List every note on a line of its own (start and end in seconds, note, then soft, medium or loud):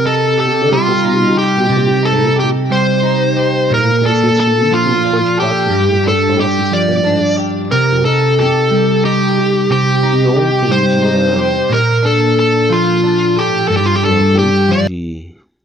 0.00 1.68 C3 medium
0.00 0.37 G4 soft
0.05 1.02 D#4 soft
0.05 0.39 A4 medium
0.38 1.35 G4 medium
0.38 0.73 A4 medium
0.71 2.69 G3 medium
0.71 1.38 F4 medium
1.04 2.02 D#4 soft
1.37 2.35 G4 soft
1.37 2.07 G4 medium
1.69 3.71 C3 medium
2.03 3.02 D#4 soft
2.03 2.36 A4 medium
2.36 3.36 G4 medium
2.36 2.48 G4 medium
2.70 3.78 G3 medium
2.70 3.73 C5 medium
3.03 3.77 D#4 soft
3.37 3.77 G4 soft
3.70 5.70 A#2 medium
3.70 4.06 A#4 medium
4.03 5.04 D4 soft
4.03 4.39 A4 medium
4.37 5.36 A4 medium
4.37 4.74 A4 medium
4.71 5.78 F3 medium
4.71 5.39 F4 medium
5.04 5.78 D4 soft
5.38 6.07 G4 medium
5.38 5.78 A4 soft
5.70 7.71 G2 medium
6.04 7.03 D4 soft
6.08 6.40 A4 medium
6.37 7.37 G4 medium
6.37 6.74 G4 medium
6.71 7.78 F3 medium
6.71 7.35 D5 medium
7.05 7.78 D4 soft
7.37 8.38 G4 soft
7.71 9.69 C3 medium
7.71 8.05 A#4 medium
8.05 9.02 D#4 soft
8.05 8.39 A4 medium
8.39 9.36 G4 medium
8.39 9.05 A4 medium
8.71 10.68 G3 medium
9.04 10.02 D#4 soft
9.04 9.71 G4 medium
9.38 10.35 G4 soft
9.70 11.70 C3 medium
9.70 10.74 G4 medium
10.03 11.01 D#4 soft
10.37 11.35 G4 medium
10.69 11.76 G3 medium
10.69 11.74 C5 medium
11.02 11.76 D#4 soft
11.37 11.77 G4 soft
11.69 13.70 A#2 medium
11.69 12.05 A#4 medium
12.03 13.03 D4 soft
12.03 12.38 A4 medium
12.36 13.35 A4 soft
12.36 12.73 A4 medium
12.70 13.76 F3 medium
12.70 13.40 F4 medium
13.04 13.77 D4 soft
13.36 13.68 G4 medium
13.36 13.76 A4 medium
13.68 14.87 G2 medium
13.68 13.76 A4 medium
13.77 13.85 G4 medium
13.86 13.95 F4 medium
13.95 14.04 G4 medium
14.03 14.87 D4 soft
14.03 14.38 A4 medium
14.36 14.87 G4 medium
14.36 14.71 G4 medium
14.68 14.87 F3 medium
14.68 14.87 D5 medium